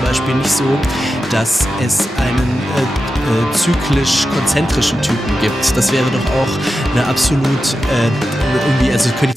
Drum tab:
CC |x---x---x---x---|x---x---x---x---|x---x---x-------|x---x---x---x---|
SD |----o-------o--o|----o-------o---|----o-------o---|----o-------o---|
FT |----------------|----------------|--------------o-|----------------|
BD |o-------o-------|o-----o-o-----o-|o-----o-o-------|o-----o---o-----|

CC |x---x---x---x---|x---x---x---x---|
SD |---oo-------o---|---oo-------o---|
FT |----------------|----------------|
BD |o-----o---o-----|o-----o---o-----|